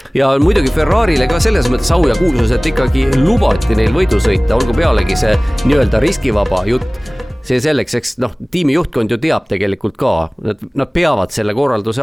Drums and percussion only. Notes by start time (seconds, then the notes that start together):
0.42 kick, cabasa
0.55 cross-stick, djembe tone, cabasa
0.66 open hi-hat, djembe slap, cabasa
0.80 djembe tone, cabasa
0.91 kick, cross-stick, cabasa
1.05 djembe tone, djembe bass
1.16 open hi-hat, mid tom, cabasa
1.29 cross-stick, djembe tone, cabasa
1.40 kick, cabasa
1.54 djembe tone, djembe bass, cabasa
1.65 cross-stick, open hi-hat, cabasa
1.78 djembe slap, djembe tone, cabasa
1.89 kick, mid tom, cabasa
2.03 cross-stick, djembe tone
2.14 open hi-hat, mid tom, cabasa
2.28 djembe tone, cabasa
2.39 kick, cross-stick, cabasa
2.53 djembe tone, cabasa
2.63 open hi-hat, djembe slap, cabasa
2.77 cross-stick, djembe tone, cabasa
2.87 kick, cabasa
3.02 djembe tone, djembe bass
3.12 cross-stick, open hi-hat, mid tom, cabasa
3.26 djembe tone, cabasa
3.37 kick, cabasa
3.49 cross-stick, mid tom, djembe slap, djembe tone, cabasa
3.61 open hi-hat, cabasa
3.74 djembe slap, djembe tone, cabasa
3.86 kick, cross-stick, mid tom, cabasa
4.00 djembe tone
4.11 open hi-hat, cabasa
4.24 cross-stick, djembe slap, djembe tone, djembe bass, cabasa
4.35 kick, cabasa
4.49 djembe tone, cabasa
4.60 cross-stick, open hi-hat, djembe slap, cabasa
4.73 djembe tone, cabasa
4.84 kick, cabasa
4.98 cross-stick, djembe tone, djembe bass
5.08 open hi-hat, mid tom, cabasa
5.23 djembe tone, cabasa
5.33 kick, cross-stick, cabasa
5.47 djembe tone, djembe bass, cabasa
5.58 open hi-hat, cabasa
5.71 cross-stick, djembe slap, djembe tone, cabasa
5.82 kick, mid tom, cabasa
5.97 djembe tone
6.06 cross-stick, open hi-hat, mid tom, cabasa
6.21 djembe tone, cabasa
6.32 kick, cabasa
6.46 cross-stick, djembe tone, cabasa
6.57 open hi-hat, djembe slap, cabasa
6.70 djembe tone, cabasa
6.81 kick, cross-stick, cabasa
6.95 djembe tone, djembe bass
7.05 open hi-hat, mid tom, cabasa
7.19 cross-stick, djembe tone, cabasa
7.30 kick, cabasa
7.43 mid tom, djembe slap, djembe tone, cabasa
7.54 cross-stick, open hi-hat, cabasa
7.68 djembe slap, djembe tone, cabasa
7.79 kick, mid tom, cabasa
7.93 cross-stick, djembe tone, cabasa
8.04 open hi-hat, cabasa
8.17 djembe slap, djembe tone, djembe bass, cabasa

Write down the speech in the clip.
ja muidugi Ferrari'le ka selles mõttes au ja kuulsus, et ikkagi lubati neil võidu sõita olgu pealegi see nii-öelda riskivaba jutt see selleks, eks noh, tiimi juhtkond ju teab tegelikult ka, nad, nad peavad selle korralduse